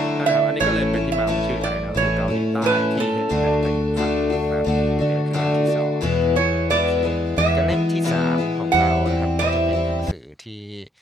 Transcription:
Already playing: D3 F#3 A3 D4 E4
0.26 A3 D4 E4 E5
0.60 A1 A2 E3 A3 C#4 E4 C#5
0.93 A3 C#4 E4
1.12 E5
1.27 A2 E3 A3 C#4 E4
1.61 A3 E4 D5
1.94 A1 E3 A3 C#4 E4 C#5
2.28 A2 A3 C#4 E4
2.62 A2 E3 A3 C#4 E4
2.66 B4
2.95 A3 C#4 E4
3.00 A4
3.29 D2 D3 A3 D4 F#4
3.63 A3 D4 F#4
3.97 D3 A3 D4 F#4
4.30 A3 D4 F#4
4.64 D2 D3 A3 D4 F#4
4.99 D3 A3 D4 F#4
5.33 D3 A3 D4 F#4
5.67 A3 D4 F#4
6.01 E2 B2 E3 G#3 B3 E4
6.36 E3 G#3 B3 E4 C#5
6.70 E2 B2 E3 G#3 B3 E4 D5
7.03 E3 G#3 B3 E4
7.36 E2 E3 G#3 B3 E4 E5
7.70 E3 G#3 B3 E4
8.04 E2 B2 E3 G#3 B3 E4
8.38 E3 G#3 B3 E4
8.72 E2 E3 G3 C4 E4 F#5
9.06 G3 C4 E4
9.39 E3 G3 C4 E4 E5
9.73 G3 C4 E4
10.07 E2 E3 G3

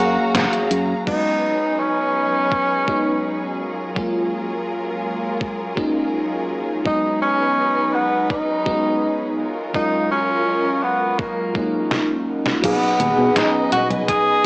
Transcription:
Already playing: F#3 F#4 F5 G#5 A#5
0.00 F#2 A#3 C#4 G#4 F5
0.17 muted fingered electric bass stroke
0.35 F#1, snare, closed hi-hat
0.53 closed hi-hat
0.71 F#2, closed hi-hat
1.06 F#3 G#3 B3 C#4 D#4 G#4 B4, kick, crash
1.79 C#4
2.52 kick
2.87 F#3 G#3 B3 C#4 D#4, kick
3.60 F4 A#4
3.95 F#3 G#3 A#3 C#4 F4, kick
5.41 kick
5.75 F#3 G#3 A#3 C#4 D#4, kick
6.84 F#3 G#3 B3 C#4 D#4 B4, kick
7.22 C#4
7.94 B3
8.30 D#4, kick
8.65 F#3 G#3 B3 C#4 D#4, kick
9.39 F#3 F4 A#4
9.73 F#3 G#3 C#4 D#4 F4 A#4, kick
10.11 C#4
10.83 B3
11.19 A#3, kick
11.53 F#3 G#3 A#3 C#4 D#4, kick
11.91 snare
12.46 snare
12.62 B1 F#3 B3 C#4 D#4 G#4 B4 D#5 G#5, kick, closed hi-hat, crash, high conga
13.00 D#2, closed hi-hat, high conga
13.18 B2, high conga
13.36 D#4, snare, closed hi-hat, high conga
13.72 F#4, closed hi-hat, high conga
13.90 B1, closed hi-hat, high conga
14.08 G#4, kick, closed hi-hat, high conga

